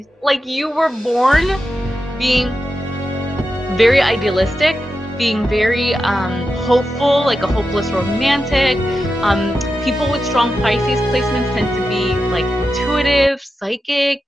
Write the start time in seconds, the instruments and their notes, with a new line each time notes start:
Already playing: cymbal swell
1.33 tuba F#1, double bass section F#1, cello section F#2, trumpet A#3, french horn section A#3, violin section A#4, viola section C#5 F#5, concert bass drum, taiko, crash, impact
1.85 taiko low-mid
2.36 french horn section C#4, trumpet C#4, flute section C#5, violin section C#5, taiko
2.61 flute section E5
2.87 flute section F#5
3.13 flute section E5
3.38 french horn section F#4, trumpet F#4, flute section D#5, violin section F#5, taiko
3.90 flute section C#5, taiko low-mid
4.16 flute section B4
4.41 french horn section D#4, trumpet D#4, flute section A#4, violin section D#5, taiko
4.67 flute section B4
4.92 french horn section C#4, trumpet C#4, flute section C#5, violin section C#5
5.18 flute section D#5
5.43 tuba E1, double bass section E1, cello section E2, french horn section B3, trumpet B3, violin section B4, viola section B4 F#5, flute section E5, taiko
5.95 flute section G#5, taiko low-mid
6.21 flute section F#5
6.47 french horn section B3, trumpet B3, violin section B4, flute section E5, taiko
6.98 trumpet C#4, french horn section C#4, violin section C#5, flute section E5
7.37 trumpet D#4, french horn section D#4, violin section D#5
7.49 french horn section E4, trumpet E4, flute section C#5, violin section E5, taiko
7.77 flute section B4
8.01 flute section C#5, taiko low-mid
8.52 french horn section F#4, trumpet F#4, flute section B4, violin section F#5, taiko
8.77 flute section A#4, taiko low-mid
9.02 french horn section E4, trumpet E4, flute section B4, violin section E5, taiko low-mid
9.29 flute section C#5, taiko low
9.53 tuba B1, double bass section B1, cello section B2, french horn section D#4, trumpet D#4, viola section B4 D#5, flute section D#5, violin section D#5, taiko
10.06 flute section B4, taiko low-mid
10.33 flute section C#5
10.56 french horn section G#4, trumpet G#4, flute section B4, violin section G#5, taiko
10.85 flute section C#5
11.10 flute section D#5
11.36 flute section E5
11.60 french horn section F#4, trumpet F#4, violin section F#5, flute section F#5, taiko
11.87 flute section D#5
12.12 flute section C#5, taiko low-mid
12.38 flute section B4
12.62 french horn section B4, trumpet B4, violin section B5, taiko
13.15 flute section D#5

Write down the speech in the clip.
like you were born being very idealistic, being very um, hopeful, like a hopeless romantic. Um, people with strong Pisces placements tend to be like intuitive, psychic.